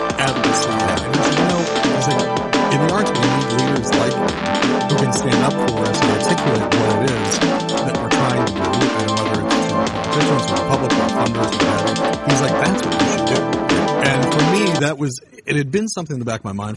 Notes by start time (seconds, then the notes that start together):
Already playing: A1 A3 E4 A4 C5 D5 E5 G5 D6
0.10 kick, closed hi-hat
0.19 snare
0.27 G1, kick, closed hi-hat, tambourine
0.36 snare
0.45 snare, closed hi-hat
0.53 snare
0.62 closed hi-hat, tambourine
0.71 tambourine
0.80 closed hi-hat
0.88 snare
0.97 kick, closed hi-hat, tambourine
1.14 A1, snare, closed hi-hat
1.23 snare, tambourine
1.32 G1, closed hi-hat, tambourine
1.38 snare
1.49 E1 G3 E4 B4 D5, kick, closed hi-hat, tambourine, crash
1.58 snare
1.67 B5, closed hi-hat
1.76 snare, tambourine
1.84 E1, snare, closed hi-hat, tambourine
2.02 closed hi-hat, tambourine
2.10 tambourine
2.19 closed hi-hat, tambourine
2.37 kick, closed hi-hat, tambourine
2.54 snare, closed hi-hat, tambourine
2.71 G1, closed hi-hat, tambourine
2.89 kick, closed hi-hat, tambourine
2.98 snare
3.06 closed hi-hat
3.15 snare, tambourine
3.24 snare, closed hi-hat, tambourine
3.33 snare
3.41 closed hi-hat, tambourine
3.50 tambourine
3.59 closed hi-hat, tambourine
3.67 snare
3.76 E1, kick, closed hi-hat, tambourine
3.94 snare, closed hi-hat, tambourine
4.11 closed hi-hat, tambourine
4.22 A5
4.28 E1 A4, kick, closed hi-hat, tambourine
4.37 snare
4.46 closed hi-hat
4.55 snare, tambourine
4.63 E1, snare, closed hi-hat, tambourine
4.81 closed hi-hat, tambourine
4.89 tambourine
4.98 closed hi-hat, tambourine
5.16 kick, closed hi-hat, tambourine
5.33 snare, closed hi-hat, tambourine
5.51 G1, closed hi-hat, tambourine
5.68 kick, closed hi-hat, tambourine
5.77 snare
5.86 closed hi-hat, tambourine
5.94 snare, tambourine
6.03 E1, snare, closed hi-hat, tambourine
6.12 snare
6.20 closed hi-hat, tambourine
6.29 tambourine
6.38 D2, closed hi-hat, tambourine
6.47 snare
6.55 B1, kick, closed hi-hat, tambourine
6.73 E1, snare, closed hi-hat, tambourine
6.90 closed hi-hat, tambourine
7.08 A1 A3 C4 A4 C5, kick, closed hi-hat, tambourine
7.16 snare
7.25 closed hi-hat
7.34 snare, tambourine
7.42 A1, snare, closed hi-hat, tambourine
7.47 G5
7.52 D5
7.60 closed hi-hat, tambourine
7.69 tambourine
7.77 closed hi-hat, tambourine
7.95 kick, closed hi-hat, tambourine
8.12 snare, closed hi-hat, tambourine
8.26 C2 C6, closed hi-hat, tambourine
8.47 kick, closed hi-hat, tambourine
8.56 snare
8.65 closed hi-hat
8.73 snare, tambourine
8.82 snare, closed hi-hat, tambourine
8.91 snare
8.99 closed hi-hat, tambourine
9.08 tambourine
9.17 closed hi-hat, tambourine
9.26 snare
9.34 A1, kick, closed hi-hat, tambourine
9.52 snare, closed hi-hat, tambourine
9.69 closed hi-hat, tambourine
9.87 A1 D4, kick, closed hi-hat, tambourine
9.95 snare
10.04 closed hi-hat
10.13 snare, tambourine
10.21 A1, snare, closed hi-hat, tambourine
10.39 closed hi-hat, tambourine
10.48 tambourine
10.56 closed hi-hat, tambourine
10.74 kick, closed hi-hat, tambourine
10.91 snare, closed hi-hat, tambourine
11.09 C2, closed hi-hat, tambourine
11.26 kick, closed hi-hat, tambourine
11.35 snare
11.44 kick, closed hi-hat, tambourine
11.52 snare, tambourine
11.61 A1, snare, closed hi-hat, tambourine
11.70 snare
11.78 closed hi-hat, tambourine
11.87 tambourine
11.96 closed hi-hat, tambourine, swell
12.05 snare
12.13 kick, closed hi-hat, tambourine
12.31 snare, closed hi-hat, tambourine
12.48 A1, closed hi-hat, tambourine
12.65 E1 G3 B3 E4 B4, kick, closed hi-hat, tambourine
12.74 snare
12.83 E3, closed hi-hat
12.92 snare, tambourine
13.00 E1, snare, closed hi-hat, tambourine
13.07 B5
13.18 E3, open hi-hat, tambourine
13.27 tambourine
13.35 E3, closed hi-hat, tambourine
13.53 E4, kick, closed hi-hat, tambourine
13.70 E3, snare, closed hi-hat, tambourine
13.88 G1, open hi-hat, tambourine
14.05 B3, kick, closed hi-hat, tambourine
14.14 snare
14.23 E3, closed hi-hat
14.32 snare, tambourine
14.40 snare, closed hi-hat, tambourine
14.49 snare
14.58 E3, open hi-hat, tambourine
14.66 tambourine
14.75 E3, closed hi-hat, tambourine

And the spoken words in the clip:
advocacy. Yeah. And he said, you know, he's like, in the arts, we need leaders like you who can stand up for us and articulate what it is that we're trying to do, and whether it's to politicians or the public or funders or what have you. He's like, that's what you should do. Yeah. And for me, that was it had been something in the back of my mind